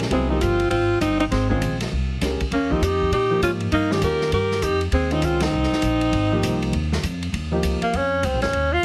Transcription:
0.02 snare soft
0.10 0.40 C2 medium
0.10 0.28 F#3 medium
0.10 0.32 G#3 medium
0.10 0.28 B3 medium
0.10 0.31 C4 medium
0.10 0.28 E4 medium
0.10 0.29 G#4 medium
0.10 ride medium
0.29 0.56 F3 medium
0.29 0.56 A#3 medium
0.29 0.40 C4 medium
0.29 0.42 D#4 medium
0.29 0.57 D#4 soft
0.29 0.57 G4 medium
0.40 0.70 G1 medium
0.40 0.70 C4 medium
0.40 0.70 F4 medium
0.40 hi-hat pedal soft
0.40 ride medium
0.60 ride soft
0.70 1.00 G#1 medium
0.70 0.99 C4 medium
0.70 0.99 F4 loud
0.70 ride medium
1.01 1.30 G1 medium
1.01 1.19 C4 medium
1.01 1.19 D#4 medium
1.01 hi-hat pedal medium
1.01 ride medium
1.19 1.25 C4 medium
1.19 1.25 D#4 medium
1.19 ride soft
1.31 1.61 G#1 medium
1.31 1.49 G#3 medium
1.31 1.49 C4 medium
1.31 snare soft
1.31 ride medium
1.49 1.60 D#3 medium
1.49 1.78 G#3 medium
1.49 1.60 G#3 medium
1.49 1.78 C4 medium
1.49 1.60 C#4 medium
1.49 1.61 F4 medium
1.49 kick soft
1.61 1.91 A#1 medium
1.61 hi-hat pedal soft
1.61 ride medium
1.80 snare soft
1.80 ride medium
1.91 2.21 C2 medium
2.21 2.39 C#2 medium
2.21 2.39 G#3 soft
2.21 2.39 C#4 soft
2.21 2.39 G4 soft
2.21 2.39 A#4 medium
2.21 snare soft
2.21 hi-hat pedal medium
2.21 ride medium
2.40 muted upright bass stroke soft
2.40 kick medium
2.40 ride soft
2.51 2.80 D#2 medium
2.51 2.73 A#3 medium
2.51 2.74 C#4 medium
2.51 ride medium
2.70 2.81 F3 medium
2.70 2.81 A#3 medium
2.70 2.85 C4 medium
2.70 2.81 D#4 medium
2.70 2.85 D#4 medium
2.70 2.81 G4 medium
2.70 kick soft
2.81 3.10 F2 medium
2.81 3.12 D#4 medium
2.81 3.13 G4 medium
2.81 hi-hat pedal medium
2.81 ride medium
3.01 kick soft
3.11 3.41 A#2 medium
3.11 3.40 D#4 medium
3.11 3.41 G4 medium
3.11 ride medium
3.30 3.70 F3 medium
3.30 3.70 A#3 medium
3.30 3.70 D#4 medium
3.30 3.70 G4 medium
3.42 3.71 G#2 medium
3.42 3.51 C#4 medium
3.42 3.51 F4 medium
3.42 hi-hat pedal medium
3.42 ride medium
3.60 ride soft
3.71 4.01 G2 medium
3.71 3.94 A#3 medium
3.71 3.94 D#4 medium
3.71 ride medium
3.90 4.30 D#3 medium
3.90 4.30 G#3 medium
3.90 4.30 C#4 medium
3.90 4.03 D#4 medium
3.90 4.31 F4 medium
3.90 4.03 G4 medium
3.90 snare soft
4.01 4.31 D#2 medium
4.01 4.31 G4 medium
4.01 4.31 A#4 loud
4.01 hi-hat pedal medium
4.01 ride medium
4.21 snare soft
4.32 4.61 G2 medium
4.32 4.65 G4 medium
4.32 4.65 A#4 medium
4.32 ride medium
4.51 snare soft
4.62 4.91 F2 medium
4.62 4.81 D#4 medium
4.62 4.82 G4 medium
4.62 hi-hat pedal medium
4.62 ride medium
4.81 ride soft
4.91 5.21 D#2 medium
4.91 5.13 G#3 medium
4.91 5.14 C4 medium
4.91 ride medium
5.11 5.51 D#3 medium
5.11 5.51 G#3 soft
5.11 5.23 C4 medium
5.11 5.51 C#4 soft
5.11 5.26 D#4 medium
5.11 5.51 F4 medium
5.11 ride soft
5.22 5.51 C#2 medium
5.22 5.42 C4 medium
5.22 5.44 F4 medium
5.22 hi-hat pedal medium
5.22 ride medium
5.40 7.04 C4 medium
5.40 7.04 D#4 medium
5.40 snare medium
5.40 ride medium
5.52 5.70 C2 medium
5.63 snare soft
5.71 muted upright bass stroke soft
5.71 snare soft
5.82 6.12 A#1 medium
5.82 hi-hat pedal medium
5.82 ride medium
6.01 ride soft
6.12 6.42 G#1 medium
6.12 ride medium
6.32 6.71 F3 medium
6.32 6.71 A#3 medium
6.32 6.71 D#4 medium
6.32 6.71 G4 medium
6.42 6.72 C2 medium
6.42 hi-hat pedal medium
6.42 ride medium
6.62 ride soft
6.72 7.02 D#2 medium
6.72 ride medium
6.92 snare medium
7.02 7.32 F2 medium
7.02 hi-hat pedal medium
7.02 ride medium
7.23 ride soft
7.32 7.62 D#2 medium
7.32 ride medium
7.51 7.91 F3 medium
7.51 7.91 A#3 medium
7.51 7.92 D#4 medium
7.51 7.92 G4 medium
7.62 7.80 C#2 medium
7.62 hi-hat pedal medium
7.62 ride medium
7.81 7.98 A#3 medium
7.81 muted upright bass stroke soft
7.81 ride soft
7.93 8.22 F2 medium
7.93 8.27 C#4 medium
7.93 ride medium
8.23 8.33 C#2 medium
8.23 8.42 C4 medium
8.23 hi-hat pedal soft
8.23 ride medium
8.33 8.43 A#1 medium
8.42 8.52 G1 medium
8.42 8.74 C#4 medium
8.42 snare soft
8.42 ride soft
8.53 8.82 D#2 medium
8.53 ride medium
8.73 8.84 F4 loud

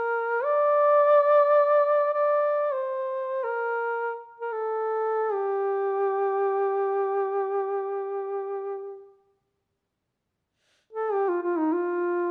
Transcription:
0.00 0.45 A#4 medium
0.44 2.13 D5 medium
2.14 2.74 D5 medium
2.73 3.45 C5 medium
3.44 4.17 A#4 medium
4.41 4.54 A#4 soft
4.52 5.35 A4 medium
5.33 9.09 G4 medium
10.93 11.14 A4 medium
11.13 11.30 G4 medium
11.29 11.41 F4 medium
11.42 11.60 F4 medium
11.58 11.75 D#4 medium
11.73 12.30 F4 medium

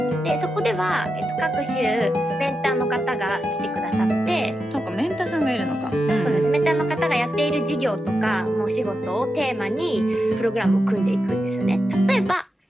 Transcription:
0.00 0.11 B3 medium
0.00 0.12 B4 medium
0.00 0.11 F5 medium
0.11 1.95 D#3 medium
0.28 0.52 F#5 medium
0.45 1.37 C5 medium
0.60 0.88 F#5 medium
0.74 1.67 F#4 medium
0.89 1.05 F#5 medium
1.05 1.21 E5 medium
1.22 1.52 F#5 medium
1.38 2.00 C5 medium
1.53 1.83 F#5 medium
1.68 1.99 C4 medium
1.84 1.99 F#5 medium
2.00 3.88 E3 medium
2.15 2.40 G#5 medium
2.30 3.26 D5 medium
2.47 2.79 G#5 medium
2.65 3.59 G#4 medium
2.80 2.95 G#5 medium
2.96 3.12 F5 medium
3.12 3.42 G#5 medium
3.28 3.92 D5 medium
3.43 3.74 G#5 medium
3.59 3.92 D4 medium
3.76 3.92 G#5 medium
3.92 5.87 A2 medium
4.10 4.36 E5 medium
4.26 5.24 C5 medium
4.43 4.76 E5 medium
4.60 5.58 E4 medium
4.77 5.09 E5 medium
4.92 5.91 D5 medium
5.10 5.40 E5 medium
5.26 5.91 C5 medium
5.41 5.72 E5 medium
5.58 5.91 C4 medium
5.74 5.90 E5 medium
5.92 6.92 D3 medium
6.09 6.35 F5 medium
6.26 6.95 A4 medium
6.44 6.78 F5 medium
6.62 6.95 F4 medium
6.79 6.95 F5 medium
6.97 8.03 E3 medium
7.14 7.41 D5 medium
7.33 8.07 G#4 medium
7.50 7.86 D5 medium
7.69 8.06 D4 medium
7.87 8.06 D5 medium
8.07 10.28 A2 medium
8.26 8.57 C5 medium
8.46 9.57 A4 soft
8.66 9.02 C5 medium
8.84 9.95 C4 soft
9.03 9.21 C5 medium
9.21 9.39 B4 soft
9.40 9.75 C5 soft
9.58 10.31 A4 medium
9.77 10.12 C5 medium
9.96 10.31 A3 medium
10.13 10.31 C5 medium
10.31 11.26 C3 medium
10.64 10.95 G3 medium
10.96 11.25 G3 medium
10.96 11.26 E4 medium
11.28 12.22 B2 medium
11.60 11.92 G3 medium
11.93 12.22 G3 medium
11.93 12.22 F4 medium
12.25 12.34 C3 medium

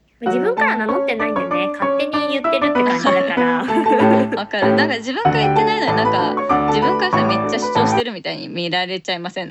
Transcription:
0.26 0.44 F#3 medium
0.26 0.43 F#4 medium
0.26 0.43 F#5 medium
0.57 0.74 A3 medium
0.57 0.74 A4 medium
0.57 0.74 A5 medium
0.89 1.06 C#4 medium
0.89 1.06 C#5 medium
0.89 1.06 C#6 medium
1.19 1.29 D4 medium
1.19 1.29 D5 medium
1.19 1.29 D6 medium
1.36 1.44 C#4 medium
1.36 1.44 C#5 medium
1.36 1.44 C#6 medium
1.51 1.68 D4 medium
1.51 1.68 D5 medium
1.51 1.68 D6 medium
1.82 1.99 C#4 medium
1.82 1.99 C#5 medium
1.82 1.99 C#6 medium
2.13 2.30 D4 medium
2.13 2.31 D5 medium
2.13 2.31 D6 medium
2.44 2.54 E4 medium
2.44 2.54 E5 medium
2.44 2.54 E6 medium
2.61 2.69 D4 medium
2.61 2.69 D5 medium
2.61 2.69 D6 medium
2.75 2.92 B3 medium
2.75 2.93 B4 medium
2.75 2.92 B5 medium
3.06 3.24 C#4 medium
3.06 3.24 C#5 medium
3.06 3.24 C#6 medium
3.37 3.54 B3 medium
3.37 3.55 B4 medium
3.37 3.54 B5 medium
3.68 3.78 A3 medium
3.68 3.78 A4 medium
3.68 3.78 A5 medium
3.85 3.93 A3 medium
3.85 3.94 A4 medium
3.85 3.93 A5 medium
3.99 4.17 A2 medium
3.99 4.17 A3 medium
3.99 4.17 C#4 medium
3.99 4.17 G4 medium
4.62 4.80 A2 medium
4.62 4.80 A3 medium
4.62 4.79 C#4 medium
4.62 4.80 G4 medium
5.25 5.52 D2 medium
5.25 5.52 D3 medium
5.25 5.42 F#4 medium
5.25 5.43 F#5 medium
5.43 5.56 G4 medium
5.43 5.57 G5 medium
5.56 5.73 A3 soft
5.56 5.74 D4 soft
5.56 5.74 F#4 soft
5.56 5.86 A4 medium
5.56 5.81 A5 medium
5.87 6.14 A1 medium
5.87 6.14 A2 medium
5.87 6.04 A4 medium
5.87 6.05 A5 medium
6.05 6.35 B4 medium
6.05 6.30 B5 medium
6.19 6.36 A3 soft
6.19 6.36 D4 soft
6.19 6.36 F#4 soft
6.37 6.51 C#5 medium
6.37 6.51 C#6 medium
6.49 6.77 D2 medium
6.49 6.77 D3 medium
6.49 6.67 D5 medium
6.49 6.67 D6 loud
6.68 6.81 A4 medium
6.68 6.82 A5 medium
6.82 6.99 A3 soft
6.82 6.99 D4 soft
6.82 7.00 F#4 soft
6.82 7.12 B4 medium
6.82 7.11 B5 medium
7.13 7.39 A1 medium
7.13 7.40 A2 medium
7.13 7.29 C#5 medium
7.13 7.30 C#6 medium
7.29 7.59 D5 medium
7.29 7.54 D6 medium
7.44 7.61 A3 soft
7.44 7.61 D4 soft
7.44 7.61 F#4 soft
7.62 7.75 B4 medium
7.62 7.76 B5 medium
7.75 8.00 A1 medium
7.75 8.00 A2 medium
7.75 7.92 A4 medium
7.75 7.92 A5 medium
7.92 8.00 G4 medium
7.92 8.00 G5 medium

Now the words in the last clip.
自分から名乗ってないんでね、勝手に言ってるって感じだから。わかる。なんか自分から言ってないのになんか自分からそれめっちゃ主張してるみたいに見られちゃいません？